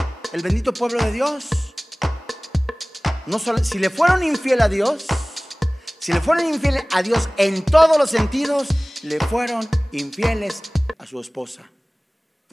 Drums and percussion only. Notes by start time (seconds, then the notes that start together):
0.24 cross-stick, open hi-hat, shaker
0.38 closed hi-hat, shaker
0.50 kick, closed hi-hat, shaker
0.75 open hi-hat, shaker
0.89 closed hi-hat, shaker
1.00 kick, clap, closed hi-hat, shaker
1.26 open hi-hat, shaker
1.40 closed hi-hat, shaker
1.52 kick, cross-stick, closed hi-hat, shaker
1.78 open hi-hat, shaker
1.92 closed hi-hat, shaker
2.03 kick, clap, closed hi-hat, shaker
2.29 cross-stick, open hi-hat, shaker
2.43 closed hi-hat, shaker
2.55 kick, closed hi-hat, shaker
2.69 cross-stick
2.81 open hi-hat, shaker
2.95 closed hi-hat, shaker
3.06 kick, clap, closed hi-hat, shaker
3.32 open hi-hat, shaker
3.46 closed hi-hat, shaker
3.57 kick, closed hi-hat, shaker
3.72 cross-stick
3.83 open hi-hat, shaker
3.97 closed hi-hat, shaker
4.08 kick, clap, closed hi-hat, shaker
4.34 cross-stick, open hi-hat, shaker
4.48 closed hi-hat, shaker
4.60 kick, closed hi-hat, shaker
4.85 open hi-hat, shaker
4.99 closed hi-hat, shaker
5.11 kick, clap, closed hi-hat, shaker
5.36 open hi-hat, shaker
5.50 closed hi-hat, shaker
5.62 kick, cross-stick, closed hi-hat, shaker
5.88 open hi-hat, shaker
6.02 closed hi-hat, shaker
6.13 kick, clap, closed hi-hat, shaker
6.39 cross-stick, open hi-hat, shaker
6.53 closed hi-hat, shaker
6.65 kick, closed hi-hat, shaker
6.79 cross-stick, closed hi-hat
6.90 open hi-hat, shaker
7.05 closed hi-hat, shaker
7.16 kick, clap, closed hi-hat, shaker
7.42 open hi-hat, shaker
7.56 closed hi-hat, shaker
7.67 kick, closed hi-hat, shaker
7.82 cross-stick, closed hi-hat
7.93 open hi-hat, shaker
8.07 closed hi-hat, shaker
8.18 kick, clap, closed hi-hat, shaker
8.33 closed hi-hat
8.45 cross-stick, open hi-hat, shaker
8.59 closed hi-hat, shaker
8.70 kick, closed hi-hat, crash, shaker
8.96 open hi-hat, shaker
9.10 closed hi-hat, shaker
9.22 kick, clap, closed hi-hat, shaker
9.47 open hi-hat, shaker
9.61 closed hi-hat, shaker
9.73 kick, cross-stick, closed hi-hat, shaker
9.98 open hi-hat, shaker
10.13 closed hi-hat, shaker
10.24 kick, clap, closed hi-hat, shaker
10.50 cross-stick, open hi-hat, shaker
10.64 closed hi-hat, shaker
10.75 kick, closed hi-hat, shaker
10.90 cross-stick